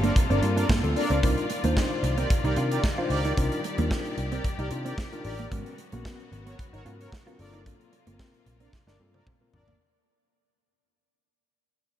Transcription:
Already playing: C3 G3 F4 A4
0.03 A#3 D4 A#4 D5, closed hi-hat
0.16 kick, closed hi-hat
0.30 G1 C4 D4 A#4 D5, closed hi-hat
0.42 G2 A#3 C4 F4 A#4, muted clean electric guitar stroke, closed hi-hat
0.57 D4 A#4 D5, closed hi-hat
0.69 G2 A#3, kick, snare
0.83 D2 A#3 C4 F4 A4, muted clean electric guitar stroke, closed hi-hat
0.96 D4 A#4 D5, open hi-hat
1.10 C#2 C4, closed hi-hat
1.23 C2 D#3 C4 D4 D#4 F4 A#4 D5, kick, closed hi-hat
1.38 closed hi-hat
1.50 muted clean electric guitar stroke, closed hi-hat
1.64 D#2 A#3 D4 D#4 F4 C5, closed hi-hat
1.77 C4, kick, snare
2.03 C2, muted clean electric guitar stroke, closed hi-hat
2.17 C4 G4 A#4 D5, closed hi-hat
2.30 muted clean electric guitar stroke, kick, closed hi-hat
2.44 C2 D#4 G4 A#4 D5, closed hi-hat
2.56 C3 D4 D#4 F4 A#4, closed hi-hat
2.71 G4 A#4 D5, closed hi-hat
2.84 kick, snare
2.98 D4 D#4 F4 C5
3.10 C#2 G4 A#4 D5, muted clean electric guitar stroke, open hi-hat
3.25 D#4, closed hi-hat
3.37 C2 C4 D4 D#4 F4 G4 A#4, kick, closed hi-hat
3.52 closed hi-hat
3.64 muted clean electric guitar stroke, closed hi-hat
3.78 D#2 A#3 D4 D#4 F4 A#4, closed hi-hat
3.91 C4, kick, snare
4.05 closed hi-hat
4.18 C2, muted clean electric guitar stroke, closed hi-hat
4.32 C4 G4 A#4 D5, closed hi-hat
4.44 kick, closed hi-hat
4.59 C2 D#4 G4 A#4 D5, closed hi-hat
4.71 C3 D4 D#4 F4 G4, muted clean electric guitar stroke, closed hi-hat
4.85 C4 G4 A#4 D5, closed hi-hat
4.98 C4, kick, snare
5.12 D4 D#4 F4 A#4, muted clean electric guitar stroke, closed hi-hat
5.24 A1 G4 A#4 D5, open hi-hat
5.39 A#3, closed hi-hat
5.51 G#1 C#3 F#3 G#3 B3 C#4 F#4 A#4, kick, closed hi-hat
5.66 closed hi-hat
5.78 muted clean electric guitar stroke, closed hi-hat
5.92 A#1 A#3 B3 C#4 F#4 A#4, closed hi-hat
6.05 B3, kick, snare
6.20 closed hi-hat
6.32 G#1, muted clean electric guitar stroke, closed hi-hat
6.46 B3 F#4 A#4 C#5, closed hi-hat
6.59 muted clean electric guitar stroke, kick, closed hi-hat
6.73 G#1 D#4 F#4 A#4 C#5, closed hi-hat
6.85 G#2 B3 C#4 F4 F#4 A#4, closed hi-hat
7.00 F#4 A#4 C#5, closed hi-hat
7.12 kick, snare
7.26 B3 C#4 F4 F#4 A#4, closed hi-hat
7.39 G1 C3 A#3 C4 D4 F4 A4 A#4 D5, muted clean electric guitar stroke, open hi-hat
7.53 D#4, closed hi-hat
7.66 D4, kick, closed hi-hat
7.81 closed hi-hat
7.93 muted clean electric guitar stroke, closed hi-hat
8.07 G1 A#3 C4 F4 A4, closed hi-hat
8.14 A#4
8.19 C4, kick, snare
8.34 closed hi-hat
8.46 A#1, muted clean electric guitar stroke, closed hi-hat
8.60 C4 D4 A#4 D5, closed hi-hat
8.73 kick, snare
8.87 G1 D4 A#4 D5, snare
9.00 G2 A#3 C4 F4 A4, muted clean electric guitar stroke
9.14 C4 D4 A#4 D5, high tom
9.27 C4, kick, mid tom
9.41 A#3 C4 F4 A#4, muted clean electric guitar stroke
9.53 G#1 D4 A#4 D5, floor tom
9.68 A#3, floor tom

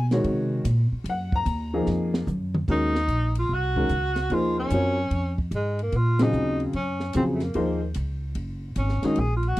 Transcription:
Already playing: B2
0.11 D#3 G#3 F#4 C#5, snare, ride
0.24 C3, ride
0.65 A#2, hi-hat pedal, ride
0.92 muted upright bass stroke
1.04 F#2, ride
1.09 F#5
1.32 A#5, kick
1.45 D#2, hi-hat pedal, ride
1.73 F3 A#3 D#4 G#4
1.86 F2, snare
2.14 snare
2.27 F#2, hi-hat pedal, mid tom
2.54 mid tom
2.68 D#2 D#3 G#3 C#4 D#4 F#4 A#4, kick, crash
2.95 snare
3.08 A#1, hi-hat pedal, ride
3.35 ride
3.39 F4
3.49 C2
3.54 F#4
3.76 D#3 G#3 C#4 F#4 A#4, kick
3.89 C#2, hi-hat pedal, ride
4.16 snare, ride
4.30 D#2 F3 A#3 D#4 F4 G#4 C5, ride
4.59 C#4
4.70 F#2 F#3 C4 F4 A#4 C#5, hi-hat pedal, ride
5.10 F2, ride
5.38 kick
5.51 G#2, hi-hat pedal, ride
5.55 G#3
5.79 ride
5.83 A#3
5.92 A#2, ride
5.97 F4
6.19 C#3 F#3 C4 D#4 F4 G#4, snare, ride
6.33 D#2, hi-hat pedal
6.60 ride
6.73 F#2 C#4, ride
7.00 snare
7.13 F2 C#3 F#3 C4 F4 G#4, hi-hat pedal, ride
7.35 A3
7.40 A#3, snare, ride
7.54 D#2 F3 A#3 D#4 G#4 C5, ride
7.94 C#2, hi-hat pedal, ride
8.35 F#1, ride
8.76 G#1 C#4, hi-hat pedal, ride
8.89 snare
9.02 D#3 G#3 C#4 D#4 F#4 G#4, muted upright bass stroke, snare, ride
9.16 A#1 G#4, ride
9.37 F4
9.43 ride
9.48 F#4
9.57 hi-hat pedal, ride

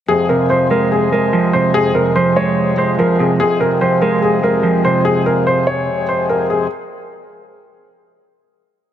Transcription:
0.08 F2 C3 G#3 G#4
0.29 C3 A#4
0.50 F3 C5
0.71 G#3 A#4
0.92 G#4
1.12 G#3 A#4
1.33 F3
1.53 C3 C5
1.74 F2 G#4
1.95 C3 A#4
2.16 F3 C5
2.36 G#3 C#5
2.77 G#3 C5
2.99 F3 A#4
3.19 C3 G#4
3.40 F2 C3 G#3 G#4
3.60 C3 A#4
3.81 F3 C5
4.01 G#3 A#4
4.22 G#4
4.43 G#3 A#4
4.63 F3
4.85 C3 C5
5.05 G#4
5.26 A#4
5.47 C5
5.67 C#5
6.09 C5
6.29 A#4
6.50 G#4

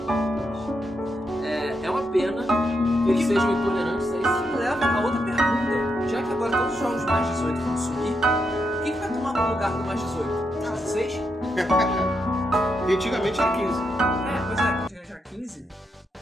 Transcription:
Already playing: A2 C#4 F#4 A4 E5 A5 C#6 E6
0.08 D2 D5 G#5 B5 D6
0.38 A2
0.68 C#4
0.98 A4
1.28 F#4
1.59 A4
1.89 F#4
2.19 C#4
2.49 D#2 D#5 G#5 C6 D#6
2.79 A#2
3.08 C#4
3.36 G#4 F5 A#5 C#6 F6
3.66 F#4
3.96 G#4
4.24 F4 F#5 C6 D#6 F#6
4.53 C#4
4.81 D#2 G#5 C#6 F6 G#6
5.12 A#2
5.38 C#4 A#5 D#6 F#6 A#6
5.67 G#4
5.96 F#4
6.25 G#4
6.52 F4 F#5 C6 D#6 F#6
6.80 C#4
7.08 E2 E5 A5 C#6 E6
7.37 B2
7.66 B3
7.95 G#4
8.23 D#4 F#5 B5 D#6 F#6
8.52 G#4
8.80 D#4
9.09 B3
9.35 E2 E5 A5 C#6 E6
9.66 B2
9.97 B3
10.25 G#4
10.55 D#4
10.85 G#4
11.14 D#4
11.41 B3
11.70 B1 C#5 F#5 A5 C#6
11.98 F#2
12.26 B3
12.52 A4 D#5 G#5 B5 D#6
12.81 F#4
13.11 A4
13.39 E4 E5 A5 C#6 E6
13.70 B3
13.99 B1 F#5 B5 D#6 F#6
14.29 F#2
14.58 B3 G#5 C#6 E6 G#6

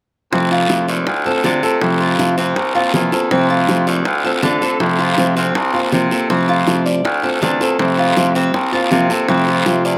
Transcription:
0.32 F2 C3 F3 A3 C4 F4, high bongo, long guiro
0.51 F4, high bongo
0.69 C3 F3 A3 C4 F4, high bongo, short guiro
0.88 D#2 D5, high bongo, short guiro
1.07 D2, muted nylon-string guitar stroke, high bongo, long guiro
1.25 A3 C4 F4 A4
1.35 D2
1.44 C3 D3 A3 C4 D4 F4, high bongo, low bongo, short guiro
1.63 A3 C4 F4 A4, high bongo, short guiro
1.81 F2 C3 F3 A3 C4 F4, high bongo, long guiro
2.00 F4, high bongo
2.18 C3 F3 A3 C4 F4, high bongo, short guiro
2.38 F2 C4, high bongo, short guiro
2.56 C2, muted nylon-string guitar stroke, high bongo, long guiro
2.75 A#3 C4 F4
2.84 C2
2.94 E2 C3 F3 A#3 C4 F4, high bongo, low bongo, short guiro
3.12 A#3 C4 F4 A4, high bongo, short guiro
3.31 F2 C3 F3 A3 C4 F4, high bongo, long guiro
3.50 F4, high bongo
3.68 C3 F3 A3 C4 F4, high bongo, short guiro
3.87 D#2 D5, high bongo, short guiro
4.05 D2, muted nylon-string guitar stroke, high bongo, long guiro
4.24 A3 C4 F4 A4
4.34 D2
4.42 D3 A3 C4 D4 F4, high bongo, low bongo, short guiro
4.61 A3 C4 F4 A4, high bongo, short guiro
4.79 F2 C3 F3 A3 C4 F4, high bongo, long guiro
4.99 F4, high bongo
5.17 C3 F3 A3 C4 F4, high bongo, short guiro
5.36 D2 C4, high bongo, short guiro
5.54 C2, muted nylon-string guitar stroke, high bongo, long guiro
5.73 A#3 C4 F4
5.83 C2
5.92 C3 F3 A#3 C4 F4, high bongo, low bongo, short guiro
6.11 A#3 C4 F4 A4, high bongo, short guiro
6.29 F2 C3 F3 A3 C4 F4, high bongo, long guiro
6.49 F4, high bongo
6.66 C3 F3 A3 C4 F4, high bongo, short guiro
6.86 D5, high bongo, short guiro
7.04 D2, muted nylon-string guitar stroke, high bongo, long guiro
7.23 A3 C4 F4 A4
7.32 D2
7.41 E2 D3 A3 C4 D4 F4, high bongo, low bongo, short guiro
7.60 A3 C4 F4 A4, high bongo, short guiro
7.79 F2 C3 F3 A3 C4 F4, high bongo, long guiro
7.98 F4, high bongo
8.16 C3 F3 A3 C4 F4, high bongo, short guiro
8.35 F2 C4, high bongo, short guiro
8.54 C2, muted nylon-string guitar stroke, high bongo, long guiro
8.72 A#3 C4 F4
8.82 C2
8.90 C3 F3 A#3 C4 F4, high bongo, low bongo, short guiro
9.09 A#3 C4 F4 A4, high bongo, short guiro
9.28 F2 C3 F3 A3 C4 F4, high bongo, long guiro
9.47 F4, high bongo
9.66 C3 F3 A3 C4 F4, high bongo, short guiro
9.85 E2 D5, high bongo, short guiro

